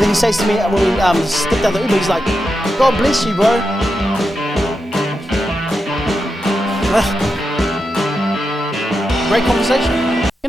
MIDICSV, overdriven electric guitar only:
0, 0, Header, 1, 3, 480
1, 0, Start_track
1, 0, Key_signature, 1, "minor"
1, 0, Tempo, 378549
1, 13, Time_signature, 4, 2, 24, 8
1, 13057, End_track
2, 0, Start_track
2, 0, Title_t, "Overdriven electric guitar"
2, 0, Program_c, 0, 29
2, 13, Note_on_c, 0, 40, 109
2, 237, Note_off_c, 0, 40, 0
2, 252, Note_on_c, 0, 40, 73
2, 444, Note_off_c, 0, 40, 0
2, 483, Note_on_c, 0, 43, 106
2, 960, Note_off_c, 0, 43, 0
2, 964, Note_on_c, 0, 46, 109
2, 1200, Note_off_c, 0, 46, 0
2, 1211, Note_on_c, 0, 43, 111
2, 1443, Note_off_c, 0, 43, 0
2, 1468, Note_on_c, 0, 40, 77
2, 1651, Note_off_c, 0, 40, 0
2, 1685, Note_on_c, 0, 50, 114
2, 1920, Note_off_c, 0, 50, 0
2, 1929, Note_on_c, 0, 40, 109
2, 2152, Note_off_c, 0, 40, 0
2, 2167, Note_on_c, 0, 40, 69
2, 2360, Note_off_c, 0, 40, 0
2, 2393, Note_on_c, 0, 50, 104
2, 2633, Note_on_c, 0, 40, 66
2, 2634, Note_off_c, 0, 50, 0
2, 2833, Note_off_c, 0, 40, 0
2, 2866, Note_on_c, 0, 45, 102
2, 3110, Note_off_c, 0, 45, 0
2, 3116, Note_on_c, 0, 52, 94
2, 3355, Note_off_c, 0, 52, 0
2, 3584, Note_on_c, 0, 50, 109
2, 3820, Note_on_c, 0, 40, 102
2, 3829, Note_off_c, 0, 50, 0
2, 4056, Note_off_c, 0, 40, 0
2, 4071, Note_on_c, 0, 40, 77
2, 4272, Note_off_c, 0, 40, 0
2, 4326, Note_on_c, 0, 43, 107
2, 4800, Note_off_c, 0, 43, 0
2, 4808, Note_on_c, 0, 46, 103
2, 5041, Note_off_c, 0, 46, 0
2, 5054, Note_on_c, 0, 43, 96
2, 5283, Note_off_c, 0, 43, 0
2, 5294, Note_on_c, 0, 40, 80
2, 5483, Note_off_c, 0, 40, 0
2, 5536, Note_on_c, 0, 50, 105
2, 5758, Note_on_c, 0, 40, 112
2, 5764, Note_off_c, 0, 50, 0
2, 5996, Note_off_c, 0, 40, 0
2, 6020, Note_on_c, 0, 40, 75
2, 6206, Note_off_c, 0, 40, 0
2, 6253, Note_on_c, 0, 50, 105
2, 6483, Note_off_c, 0, 50, 0
2, 6490, Note_on_c, 0, 40, 76
2, 6681, Note_off_c, 0, 40, 0
2, 6719, Note_on_c, 0, 45, 113
2, 6950, Note_off_c, 0, 45, 0
2, 6955, Note_on_c, 0, 52, 100
2, 7194, Note_off_c, 0, 52, 0
2, 7447, Note_on_c, 0, 50, 96
2, 7681, Note_off_c, 0, 50, 0
2, 7684, Note_on_c, 0, 40, 102
2, 7905, Note_off_c, 0, 40, 0
2, 7921, Note_on_c, 0, 40, 73
2, 8117, Note_off_c, 0, 40, 0
2, 8175, Note_on_c, 0, 43, 105
2, 8644, Note_on_c, 0, 46, 117
2, 8646, Note_off_c, 0, 43, 0
2, 8880, Note_off_c, 0, 46, 0
2, 8880, Note_on_c, 0, 43, 113
2, 9118, Note_off_c, 0, 43, 0
2, 9128, Note_on_c, 0, 40, 79
2, 9322, Note_off_c, 0, 40, 0
2, 9377, Note_on_c, 0, 50, 97
2, 9607, Note_off_c, 0, 50, 0
2, 9633, Note_on_c, 0, 40, 110
2, 9855, Note_off_c, 0, 40, 0
2, 9877, Note_on_c, 0, 40, 73
2, 10056, Note_off_c, 0, 40, 0
2, 10104, Note_on_c, 0, 50, 107
2, 10331, Note_off_c, 0, 50, 0
2, 10347, Note_on_c, 0, 43, 95
2, 10572, Note_off_c, 0, 43, 0
2, 10583, Note_on_c, 0, 50, 105
2, 11051, Note_off_c, 0, 50, 0
2, 11068, Note_on_c, 0, 45, 114
2, 11290, Note_on_c, 0, 43, 92
2, 11293, Note_off_c, 0, 45, 0
2, 11524, Note_off_c, 0, 43, 0
2, 11527, Note_on_c, 0, 52, 105
2, 11529, Note_on_c, 0, 59, 94
2, 11540, Note_on_c, 0, 64, 99
2, 11555, Note_on_c, 0, 67, 113
2, 11971, Note_off_c, 0, 52, 0
2, 11976, Note_on_c, 0, 52, 93
2, 11994, Note_off_c, 0, 59, 0
2, 11999, Note_on_c, 0, 59, 78
2, 12006, Note_off_c, 0, 64, 0
2, 12006, Note_off_c, 0, 67, 0
2, 12011, Note_on_c, 0, 64, 98
2, 12011, Note_on_c, 0, 67, 98
2, 12211, Note_off_c, 0, 52, 0
2, 12218, Note_off_c, 0, 59, 0
2, 12226, Note_on_c, 0, 52, 76
2, 12232, Note_off_c, 0, 64, 0
2, 12233, Note_on_c, 0, 59, 85
2, 12247, Note_on_c, 0, 64, 95
2, 12251, Note_off_c, 0, 67, 0
2, 12267, Note_on_c, 0, 67, 91
2, 12441, Note_off_c, 0, 52, 0
2, 12454, Note_off_c, 0, 59, 0
2, 12456, Note_on_c, 0, 52, 97
2, 12463, Note_off_c, 0, 64, 0
2, 12469, Note_on_c, 0, 59, 113
2, 12474, Note_off_c, 0, 67, 0
2, 12479, Note_on_c, 0, 64, 108
2, 12489, Note_on_c, 0, 67, 102
2, 12933, Note_off_c, 0, 52, 0
2, 12948, Note_on_c, 0, 52, 89
2, 12950, Note_off_c, 0, 59, 0
2, 12958, Note_off_c, 0, 64, 0
2, 12965, Note_on_c, 0, 59, 107
2, 12971, Note_off_c, 0, 67, 0
2, 12974, Note_on_c, 0, 64, 96
2, 12986, Note_on_c, 0, 67, 106
2, 13057, Note_off_c, 0, 52, 0
2, 13057, Note_off_c, 0, 59, 0
2, 13057, Note_off_c, 0, 64, 0
2, 13057, Note_off_c, 0, 67, 0
2, 13057, End_track
3, 0, Start_track
3, 0, Title_t, "Muted overdriven electric guitar strokes"
3, 3350, Note_on_c, 9, 29, 59
3, 3477, Note_off_c, 9, 29, 0
3, 7185, Note_on_c, 9, 29, 61
3, 7312, Note_off_c, 9, 29, 0
3, 13057, End_track
0, 0, End_of_file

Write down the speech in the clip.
then he says to me when we um, stepped out of the Uber, he's like, God bless you, bro. Great conversation. You